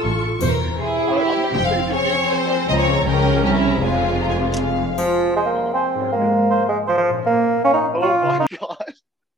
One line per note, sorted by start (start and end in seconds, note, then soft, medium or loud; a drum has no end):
0.00 0.33 A1 soft
0.00 0.42 A2 soft
0.00 0.34 A2 soft
0.00 0.20 F4 soft
0.00 0.21 A4 medium
0.00 0.41 C#6 soft
0.22 1.57 E4 soft
0.22 1.57 E5 soft
0.40 0.71 E1 medium
0.40 0.72 E2 medium
0.40 1.57 E3 soft
0.40 0.50 C5 medium
0.40 triangle soft
0.51 0.80 A#4 medium
0.60 1.73 C4 soft
0.79 1.52 E4 soft
0.79 1.16 G4 soft
0.79 1.17 G#4 medium
0.79 1.08 C6 soft
0.98 1.35 C5 soft
1.17 1.54 G4 medium
1.17 1.57 G4 soft
1.17 1.46 C6 soft
1.36 2.10 C5 soft
1.54 1.86 F1 medium
1.54 1.86 F2 medium
1.54 3.46 F3 soft
1.54 3.04 C4 soft
1.54 1.64 G5 medium
1.65 1.93 F5 medium
1.74 2.70 C4 soft
1.93 2.30 G#4 soft
1.93 2.30 C#5 medium
1.93 2.22 G#5 soft
2.12 2.49 C5 soft
2.31 2.70 G#4 soft
2.31 2.69 C5 medium
2.31 2.59 G#5 medium
2.50 2.70 C5 soft
2.68 3.04 C#2 medium
2.68 3.05 C#3 medium
2.68 2.72 D#5 medium
2.68 3.04 A#5 soft
2.79 3.06 C#5 medium
2.87 3.46 F4 soft
2.87 3.24 C#5 soft
3.06 3.44 C#2 soft
3.06 3.44 C#2 medium
3.06 3.46 C#3 medium
3.06 3.82 C#4 medium
3.06 3.44 A#4 medium
3.06 3.45 G5 soft
3.24 3.62 G4 soft
3.24 3.62 C#5 soft
3.43 3.83 C2 soft
3.43 3.84 C3 soft
3.43 3.54 G4 medium
3.43 3.82 A#5 soft
3.54 3.82 E4 medium
3.63 3.84 G4 soft
3.63 3.84 C#5 soft
3.82 4.77 F1 soft
3.82 4.77 F2 soft
3.82 4.78 F3 soft
3.82 4.77 G#3 soft
3.82 4.59 F4 medium
3.82 4.18 G#5 soft
4.02 4.88 F4 soft
4.21 4.92 C5 soft
4.21 4.25 A#5 soft
4.29 4.37 G#5 soft
4.40 4.78 G#4 soft
4.58 4.97 F5 soft
4.58 8.41 F5 soft
4.79 8.32 F3 soft
4.79 7.28 G#4 soft
4.84 7.21 G#3 soft
4.89 6.03 F4 soft
4.93 6.07 C5 soft
4.98 5.34 F3 medium
4.98 5.30 F4 medium
4.98 triangle soft
5.36 5.41 G#3 medium
5.36 5.50 C5 soft
5.36 5.43 G#5 soft
5.46 5.73 A#3 medium
5.73 6.11 C4 medium
5.73 5.88 C5 soft
5.73 5.80 G#5 soft
5.95 7.19 G#2 soft
5.99 7.21 C4 soft
6.04 7.17 F4 soft
6.08 6.44 G#3 medium
6.08 7.26 C5 soft
6.12 6.68 A#3 medium
6.50 6.64 C5 soft
6.50 6.57 F5 soft
6.69 6.78 G#3 medium
6.87 6.93 F3 medium
6.87 7.01 C5 soft
6.87 6.95 F5 soft
6.98 7.11 F3 medium
7.09 8.33 A#2 soft
7.13 8.47 C#4 soft
7.18 8.30 F4 soft
7.23 7.64 A#3 medium
7.23 7.58 A#3 medium
7.23 8.35 A#4 soft
7.64 7.73 C#4 medium
7.64 7.79 C#5 soft
7.64 7.71 F5 soft
7.74 7.87 D#4 medium
8.02 8.39 F4 medium
8.02 8.16 C#5 soft
8.02 8.10 F5 medium
8.22 8.47 C#3 soft
8.27 8.47 A#3 soft
8.31 8.47 F4 soft
8.36 8.47 D#4 medium
8.36 8.47 A#4 soft
8.40 8.47 C#4 medium